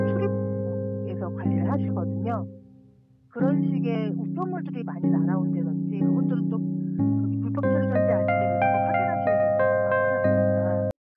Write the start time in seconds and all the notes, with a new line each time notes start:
Already playing: G#2 G3 C4 G#4 A#4 C5
1.45 G#2 G3 C4
3.39 D#3 F#3 C#4
5.03 D#3 F#3 C#4
6.01 D#3 F#3 C#4
6.99 A2 G#3 C#4
7.63 G#2 G3 C4 C5
7.95 D#5
8.28 F5
8.62 G5
8.94 F5
9.27 D#5
9.59 C5
9.91 C5
10.24 G#2 G3 C4 D#5